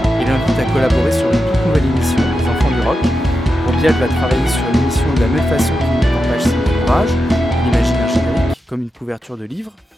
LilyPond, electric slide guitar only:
\new Staff \with { instrumentName = "Electric slide guitar" } { \time 4/4 \key e \major \tempo 4 = 141 \tuplet 3/2 { e''8 g''8 e''8 e''8 g''8 e''8 } cis''2 | \tuplet 3/2 { r4 gis''8 fis''8 gis''8 fis''8 gis''8 fis''8 gis''8~ } gis''8 r8 | \tuplet 3/2 { r4 gis''8 fis''8 gis''8 fis''8 gis''8 fis''8 gis''8~ } gis''8 r8 | r8 e''8 g''8 e''8 d''4 b'8 b'8~ |
b'8 r8 e''8 g''8 e''2 | }